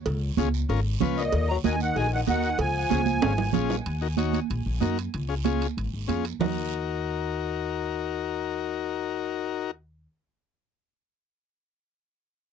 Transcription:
0.06 upright bass C#2, cowbell, long guiro
0.37 upright bass C#2, transistor combo organ C#4 F4 G#4, cowbell, high conga, short guiro
0.54 short guiro
0.69 upright bass G#1, transistor combo organ C#4 F4 A#4, cowbell, long guiro
1.01 upright bass C#2, transistor combo organ C#4 F4 B4, cowbell, high conga, low conga, short guiro
1.17 tenor saxophone A#2, accordion D#5, short guiro
1.33 upright bass D#2, cowbell, long guiro
1.49 tenor saxophone F#3, accordion A#5
1.64 upright bass D#2, tenor saxophone D#3, transistor combo organ D#4 F#4 A#4, accordion G#5, cowbell, high conga, short guiro
1.80 tenor saxophone D#3, accordion F#5, short guiro
1.95 upright bass A#1, tenor saxophone D#3, transistor combo organ D#4 F#4 G#4, accordion G#5, cowbell, long guiro
2.14 tenor saxophone D#3, accordion F#5
2.27 upright bass D#2, tenor saxophone D#3, transistor combo organ D#4 F#4 A#4, accordion F#5, cowbell, high conga, short guiro
2.43 short guiro
2.58 upright bass C#2, tenor saxophone F3, accordion G#5, cowbell, long guiro
2.90 upright bass C#2, transistor combo organ C#4 F4 G#4, cowbell, high conga, short guiro
3.06 high conga, short guiro
3.22 upright bass G#1, transistor combo organ C#4 F4 G#4, cowbell, high timbale, long guiro
3.38 low timbale
3.53 upright bass A#1, transistor combo organ C#4 F4 G#4, cowbell, high conga, low conga, short guiro
3.70 low timbale, short guiro
3.86 upright bass D#2, high timbale, long guiro
4.01 transistor combo organ D#4 F#4 A#4
4.17 transistor combo organ D#4 F#4 C#5, high conga, high timbale, short guiro
4.33 high conga, high timbale, short guiro
4.50 upright bass A#1, high timbale, long guiro
4.66 upright bass A#1
4.81 upright bass F#2, transistor combo organ D#4 F#4 A#4, high conga, high timbale, short guiro
4.98 high timbale, short guiro
5.14 upright bass C#2, high timbale, long guiro
5.29 transistor combo organ C#4 F4 G#4
5.44 transistor combo organ C#4 F4 G#4, high conga, high timbale, short guiro
5.62 high timbale, short guiro
5.77 upright bass G#1, high timbale, long guiro
5.93 upright bass G#1
6.08 upright bass F2, transistor combo organ C#4 F4 G#4, high conga, high timbale, short guiro
6.25 high timbale, short guiro
6.40 upright bass D#2, transistor combo organ D#4 F#4 A#4, low conga, low timbale, long guiro

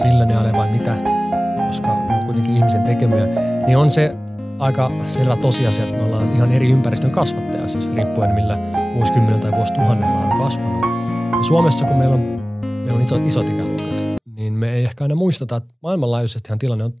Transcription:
0.01 steel-string acoustic guitar F2, upright piano F5
0.28 steel-string acoustic guitar G#3
0.54 steel-string acoustic guitar G#4, upright piano G5
0.79 steel-string acoustic guitar F3 C4
1.05 steel-string acoustic guitar G#4, upright piano G#5
1.32 steel-string acoustic guitar C4, upright piano F5
1.56 steel-string acoustic guitar C3 G#3, upright piano G5
1.84 steel-string acoustic guitar C4, upright piano G#5
2.08 steel-string acoustic guitar A#2, upright piano G5
2.34 steel-string acoustic guitar A#3
2.60 steel-string acoustic guitar F4, upright piano F5
2.84 steel-string acoustic guitar F3 C#4
3.11 steel-string acoustic guitar F4, upright piano C#5
3.36 steel-string acoustic guitar C#4, upright piano D#5
3.61 steel-string acoustic guitar F2 A#3, upright piano F5
3.87 steel-string acoustic guitar C#4
4.12 steel-string acoustic guitar G#2
4.39 steel-string acoustic guitar C4
4.64 steel-string acoustic guitar G#4
4.89 steel-string acoustic guitar D#3 D#4
5.16 steel-string acoustic guitar G#4
5.41 steel-string acoustic guitar C4
5.54 steel-string acoustic guitar D#4
5.67 steel-string acoustic guitar G#2 C4
5.93 steel-string acoustic guitar D#4
6.18 steel-string acoustic guitar G2 D#3 A#3 D#4 F4
6.46 steel-string acoustic guitar A#3
6.71 steel-string acoustic guitar F4
6.96 steel-string acoustic guitar D#3 D#4
7.22 steel-string acoustic guitar F4
7.49 steel-string acoustic guitar D#4
7.74 steel-string acoustic guitar G2 A#3
7.98 steel-string acoustic guitar D#4, upright piano D#5
8.22 upright piano F5
8.27 steel-string acoustic guitar F2
8.52 steel-string acoustic guitar G#3
8.74 steel-string acoustic guitar G#4, upright piano G5
9.01 steel-string acoustic guitar F3 C4, upright piano G#5
9.29 steel-string acoustic guitar G#4
9.52 steel-string acoustic guitar C4, upright piano F5
9.79 steel-string acoustic guitar C3 G#3, upright piano G5
10.02 upright piano G#5
10.07 steel-string acoustic guitar C4
10.22 upright piano G#5
10.31 steel-string acoustic guitar A#2 F3 A#3 C#4, upright piano A#5
10.35 steel-string acoustic guitar F4
10.59 steel-string acoustic guitar A#3
10.83 steel-string acoustic guitar F4, upright piano C#6
11.08 steel-string acoustic guitar F3 C#4
11.33 steel-string acoustic guitar F4, upright piano C6
11.58 steel-string acoustic guitar C#4, upright piano A#5
11.83 steel-string acoustic guitar F2 A#3, upright piano F5
12.12 steel-string acoustic guitar C#4
12.38 steel-string acoustic guitar G#2
12.63 steel-string acoustic guitar C4
12.90 steel-string acoustic guitar G#4
13.14 steel-string acoustic guitar D#3 D#4
13.40 steel-string acoustic guitar G#4
13.65 steel-string acoustic guitar C4
13.78 steel-string acoustic guitar D#4
13.91 steel-string acoustic guitar G#2 C4

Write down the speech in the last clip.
milleniaaleja vai mitä, koska ne on kuitenkin ihmisen tekemiä, niin on se aika selvä tosiasia, että me ollaan ihan eri ympäristön kasvattaja, siis riippuen millä vuosikymmenen tai vuosituhannella on kasvanut. Ja Suomessa, kun meillä on, meillä on isot, isot ikäluokat, niin me ei ehkä aina muisteta, että maailmanlaajuisestihan tilanne on